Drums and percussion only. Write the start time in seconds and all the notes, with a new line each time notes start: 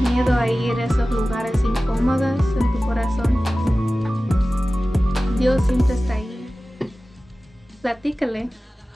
0.05 clap, closed hi-hat
0.27 kick, closed hi-hat
0.48 closed hi-hat
0.90 kick, closed hi-hat
1.12 closed hi-hat
1.19 closed hi-hat
1.26 closed hi-hat
1.33 closed hi-hat
1.40 closed hi-hat
1.47 closed hi-hat
1.54 kick, closed hi-hat
1.75 clap, closed hi-hat
1.97 closed hi-hat
2.18 closed hi-hat
2.39 kick
2.61 kick, closed hi-hat
2.82 closed hi-hat
3.03 closed hi-hat
3.24 kick, closed hi-hat
3.46 clap, closed hi-hat
3.67 kick, closed hi-hat
3.88 closed hi-hat
4.31 kick, closed hi-hat
4.52 closed hi-hat
4.57 closed hi-hat
4.63 closed hi-hat
4.68 closed hi-hat
4.73 closed hi-hat
4.94 kick, closed hi-hat
5.16 clap, closed hi-hat
5.37 closed hi-hat
5.58 kick, closed hi-hat
5.64 closed hi-hat
5.69 cross-stick, closed hi-hat
5.74 closed hi-hat
5.80 kick, crash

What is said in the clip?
miedo a ir a esos lugares incómodos en tu corazón. Dios siempre está ahí. Platícale